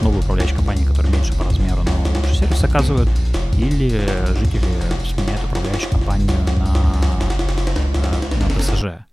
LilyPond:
<<
  \new Staff \with { instrumentName = "Sub bass" } { \clef bass \time 4/4 \key ges \lydian \tempo 4 = 163 ges,,4 des,8 des,4.~ des,16 ges,,16 ges,,8~ | ges,,4 des,8 des,4. a,,8 des,16 ges,,16 | bes,,4 f,,8 f,,4.~ f,,16 bes,,16 bes,,8~ | bes,,4 f,,8 f,,4.~ f,,16 r8. |
ges,,4 des,8 des,4.~ des,16 ges,,16 ges,,8~ | ges,,4 des,8 des,8 des,8 a,,16 ges,,4~ ges,,16 | }
  \new DrumStaff \with { instrumentName = "Drums" } \drummode { \time 4/4 <hh bd tamb>16 sn16 <hh tamb>16 hh16 <hh sn tamb>8 <hh bd tamb>16 sn16 <hh tamb>8 <hh tamb>16 sn16 <hh sn tamb>16 hh16 <hh tamb>16 sn16 | <hh hho bd>16 sn16 <hh tamb>8 <hho sn tamb>8 <hh sn tamb>16 <hh sn>16 <hh sn tamb>16 bd16 <hh sn tamb>16 <hh sn>16 <bd tamb>16 hh16 <hh sn tamb>16 bd16 | <hh bd tamb>16 sn16 <hh tamb>16 hh16 <hh sn tamb>8 <hh bd tamb>16 sn16 <hh tamb>8 <hh tamb>16 sn16 <hh sn tamb>16 hh16 <hh tamb>16 sn16 | <hh hho bd>16 sn16 <hh sn tamb>16 <hh sn>16 <hh sn tamb>16 <hh sn>16 <hh tamb>16 hh16 <hh sn tamb>16 <hh sn>16 <hh sn tamb>8 <hh sn tamb>16 <hh sn>16 <hh sn tamb>16 <hh sn>16 |
<hh bd tamb>16 sn16 <hh tamb>16 hh16 <hh sn tamb>8 <hh sn tamb>16 bd16 <hh tamb>16 <hh sn>16 <bd sn tamb>16 <hh sn tamb>16 <hh sn tamb>16 hh16 <hh sn tamb>16 <hh sn tamb>16 | <hh hho sn>16 <hh sn>16 <hh sn tamb>16 <hh sn>16 <hh sn tamb>8 <hh sn tamb>16 <hh sn>16 <hh sn tamb>16 <hh sn>16 <hh sn tamb>16 <hh sn>16 <hh sn tamb>16 <hh sn>16 <hh sn tamb>16 <hh sn tamb>16 | }
>>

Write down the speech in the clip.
новую управляющую компанию, которая меньше по размеру, но лучше сервис оказывают, или жители сменяют управляющую компанию на э, на ТСЖ.